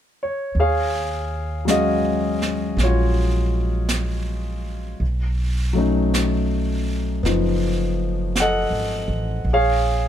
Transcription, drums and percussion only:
0.57 brush sweep
1.68 brush sweep, snare, hi-hat pedal
2.42 snare
2.78 brush sweep, snare
3.89 brush sweep, snare, hi-hat pedal
5.02 brush sweep
6.14 brush sweep, snare, hi-hat pedal
7.25 brush sweep, snare
8.36 brush sweep, snare, hi-hat pedal
9.46 brush sweep

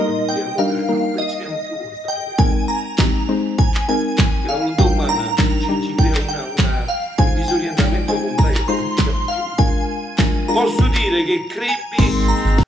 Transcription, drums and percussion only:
2.39 kick
2.98 kick, snare, clap
3.59 kick
3.75 clap
4.18 kick, snare, clap
4.78 kick
5.38 kick, snare, clap
5.98 kick
6.14 clap
6.58 kick, snare, clap
7.18 kick
7.78 kick, snare, clap
8.39 kick
8.55 clap
8.98 kick, snare, clap
9.59 kick
10.18 kick, snare, clap
10.79 kick
10.95 clap
11.98 kick, snare, crash
12.58 kick, snare

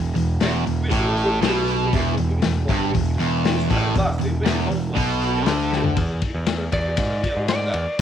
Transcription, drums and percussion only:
0.16 open hi-hat
0.41 snare, open hi-hat
0.67 open hi-hat
0.91 kick, open hi-hat
1.17 open hi-hat
1.43 snare, open hi-hat
1.68 open hi-hat
1.93 kick, open hi-hat
2.18 open hi-hat
2.42 snare, open hi-hat
2.69 kick, open hi-hat
2.95 kick, open hi-hat
3.20 open hi-hat
3.45 snare, open hi-hat
3.70 kick, open hi-hat
3.95 kick, open hi-hat
4.21 open hi-hat
4.46 snare, open hi-hat
4.59 snare
4.71 open hi-hat
4.97 kick, open hi-hat
5.22 open hi-hat
5.46 snare, open hi-hat
5.73 snare
5.84 floor tom
5.97 kick, ride
6.22 kick, ride
6.46 snare, ride
6.72 kick, ride
6.97 kick, ride
7.23 kick, ride
7.48 snare, ride
7.74 ride

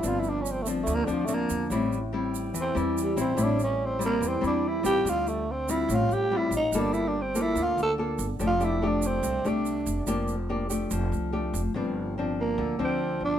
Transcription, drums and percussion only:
0.04 shaker
0.23 shaker
0.46 shaker
0.66 shaker
0.87 shaker
1.08 shaker
1.28 shaker
1.50 shaker
1.71 shaker
1.92 shaker
2.35 shaker
2.55 shaker
2.77 shaker
2.98 shaker
3.18 shaker
3.38 shaker
3.59 shaker
4.01 shaker
4.23 shaker
4.44 shaker
4.85 shaker
5.07 shaker
5.27 shaker
5.69 shaker
5.90 shaker
6.11 shaker
6.52 shaker
6.73 shaker
6.94 shaker
7.35 shaker
7.56 shaker
7.78 shaker
8.19 shaker
8.40 shaker
8.61 shaker
9.02 shaker
9.23 shaker
9.45 shaker
9.66 shaker
9.87 shaker
10.07 shaker
10.28 shaker
10.70 shaker
10.91 shaker
11.13 shaker
11.55 shaker

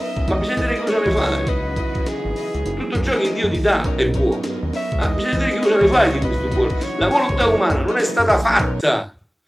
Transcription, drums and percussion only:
0.17 kick, closed hi-hat
0.28 kick, closed hi-hat, tambourine
0.57 kick, closed hi-hat, tambourine
0.76 closed hi-hat
0.87 snare, clap, closed hi-hat, tambourine
1.06 kick
1.17 open hi-hat, tambourine
1.35 closed hi-hat
1.47 kick, closed hi-hat, tambourine
1.76 kick, closed hi-hat, tambourine
1.95 kick, closed hi-hat
2.06 snare, clap, closed hi-hat, tambourine
2.36 open hi-hat
2.54 closed hi-hat
2.65 closed hi-hat, tambourine
2.95 kick, closed hi-hat, tambourine
3.13 closed hi-hat
3.25 snare, clap, closed hi-hat, tambourine
3.55 kick, open hi-hat, tambourine
3.73 closed hi-hat
3.84 kick, closed hi-hat, tambourine
4.14 kick, closed hi-hat, tambourine
4.32 closed hi-hat
4.44 snare, clap, closed hi-hat, tambourine
4.73 snare, open hi-hat
4.92 kick, closed hi-hat
5.03 kick, closed hi-hat, tambourine
5.33 kick, closed hi-hat, tambourine
5.51 closed hi-hat
5.63 snare, clap, closed hi-hat, tambourine
5.81 kick
5.92 open hi-hat, tambourine
6.11 closed hi-hat
6.22 kick, closed hi-hat, tambourine
6.52 kick, closed hi-hat, tambourine
6.70 kick, closed hi-hat
6.81 snare, clap, closed hi-hat, tambourine
7.11 open hi-hat
7.29 kick, closed hi-hat
7.40 closed hi-hat, tambourine
7.70 kick, closed hi-hat, tambourine
7.88 closed hi-hat
8.00 snare, clap, closed hi-hat, tambourine
8.30 kick, open hi-hat, tambourine
8.48 closed hi-hat
8.59 kick, closed hi-hat, tambourine

